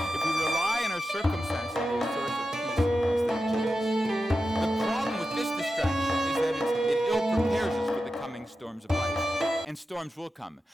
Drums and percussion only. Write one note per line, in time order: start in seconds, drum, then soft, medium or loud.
0.21 tombak tek medium
0.47 tombak tek medium
0.72 tombak ka soft
1.24 tombak dum medium
1.50 tombak tek medium
1.76 tombak tek medium
2.01 tombak tek medium
2.27 tombak ka soft
2.52 tombak ka soft
2.78 tombak dum loud
3.03 tombak tek medium
3.29 tombak tek medium
3.54 tombak tek medium
3.81 tombak ka soft
4.05 tombak ka soft
4.30 tombak dum medium
4.56 tombak tek medium
4.81 tombak tek medium
5.07 tombak tek medium
5.33 tombak ka soft
5.58 tombak ka soft
5.84 tombak dum medium
6.10 tombak tek medium
6.35 tombak tek medium
6.61 tombak tek medium
6.87 tombak ka soft
7.12 tombak ka soft
7.37 tombak dum medium
7.63 tombak tek medium
7.88 tombak tek medium
8.14 tombak tek medium
8.39 tombak ka soft
8.65 tombak ka soft
8.90 tombak dum medium
9.16 tombak tek medium
9.41 tombak tek medium